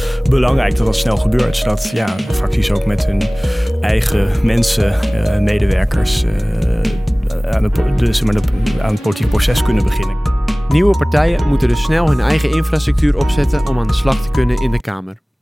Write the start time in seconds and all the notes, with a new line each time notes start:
Already playing: D#1 D#3 F#3 A#3 D#4 F#4
0.03 A#4, closed hi-hat
0.26 D#1, kick, closed hi-hat
0.46 D#1 D#3 F#3 A#3 A#4, kick, closed hi-hat
0.50 D#4 F#4
0.71 D#1, kick, closed hi-hat
0.79 A#4, closed hi-hat
0.86 closed hi-hat
0.94 C#5, closed hi-hat
1.00 closed hi-hat
1.05 closed hi-hat
1.11 closed hi-hat
1.17 D#1 D#5, kick, closed hi-hat
1.39 C#5, snare, closed hi-hat
1.62 D#5, closed hi-hat
1.70 closed hi-hat
1.77 closed hi-hat
1.85 snare, closed hi-hat
1.96 snare
2.08 snare, closed hi-hat
2.19 snare
2.27 D#1 D#3 F#3 A#3 A#4, kick, closed hi-hat
2.32 D#4 F#4
2.53 D#1, kick, closed hi-hat
2.64 A#4
2.75 C#5, closed hi-hat
2.98 D#1 D#5, kick, closed hi-hat
3.21 C#5, snare, closed hi-hat
3.44 A#1 B4, kick, closed hi-hat
3.67 D#2 A#4, closed hi-hat
3.89 D#1, kick, closed hi-hat
4.09 D#1 D#3 F#3 A#3 A#4, kick, closed hi-hat
4.13 D#4 G#4
4.35 D#1, kick, closed hi-hat
4.46 A#4
4.58 C#5, closed hi-hat
4.80 A#1 D#5, kick, closed hi-hat
5.03 C#5, snare, closed hi-hat
5.25 D#5, closed hi-hat
5.48 closed hi-hat
5.60 D#1, kick
5.71 kick, closed hi-hat
5.91 D#1 D#3 F#3 A#3, kick, closed hi-hat, riser
5.95 D#4 F#4
6.17 D#1, kick, closed hi-hat
6.39 closed hi-hat
6.62 D#1, kick, closed hi-hat
6.85 snare, closed hi-hat
7.07 D#1, kick, closed hi-hat
7.30 closed hi-hat
7.53 D#1, kick, closed hi-hat
7.73 D#1 D#3 F#3 A#3, kick, closed hi-hat
7.77 D#4 F#4
7.98 D#1, kick, closed hi-hat
8.06 closed hi-hat
8.13 closed hi-hat
8.21 closed hi-hat
8.27 closed hi-hat
8.32 closed hi-hat
8.38 closed hi-hat
8.44 D#1, kick, closed hi-hat
8.66 snare, closed hi-hat
8.89 closed hi-hat
8.97 closed hi-hat
9.04 closed hi-hat
9.12 closed hi-hat
9.23 D#1, kick, cross-stick
9.35 kick, closed hi-hat
9.55 D#1 D#3 F#3 A#3 A#5, kick, closed hi-hat
9.59 D#4 F#4
9.80 D#1, kick, closed hi-hat
9.88 A#5, closed hi-hat
9.95 closed hi-hat
10.03 C#6, closed hi-hat
10.26 D#1 D#6, kick, cross-stick, closed hi-hat
10.48 C#6, snare, closed hi-hat
10.71 A#1 B5, kick, closed hi-hat
10.94 D#2 A#5, closed hi-hat
11.17 D#1, kick, closed hi-hat
11.28 cross-stick
11.36 D#1 D#3 F#3 A#3 A#5, kick, closed hi-hat
11.40 D#4 G#4
11.62 D#1, kick, closed hi-hat
11.70 A#5, closed hi-hat
11.77 closed hi-hat
11.85 C#6, closed hi-hat
12.07 A#1 D#6, kick, open hi-hat
12.30 C#6, snare, closed hi-hat
12.53 D#6, closed hi-hat
12.76 closed hi-hat
12.87 D#1, kick
12.98 kick, closed hi-hat
13.18 D#1 D#3 F#3 A#3 A#5, kick, closed hi-hat
13.23 D#4 F#4
13.44 D#1, kick, closed hi-hat
13.51 A#5, closed hi-hat
13.59 closed hi-hat
13.67 C#6, closed hi-hat
13.89 D#1 D#6, kick, cross-stick, closed hi-hat
14.12 C#6, snare, closed hi-hat
14.35 D#1 B5, kick, closed hi-hat
14.57 A#5, closed hi-hat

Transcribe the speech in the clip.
belangrijk dat dat snel gebeurt. Zodat ja, fracties ook met hun eigen mensen, medewerkers aan, de, maar, aan het politieke proces kunnen beginnen. Nieuwe partijen moeten dus snel hun eigen infrastructuur opzetten om aan de slag te kunnen in de Kamer.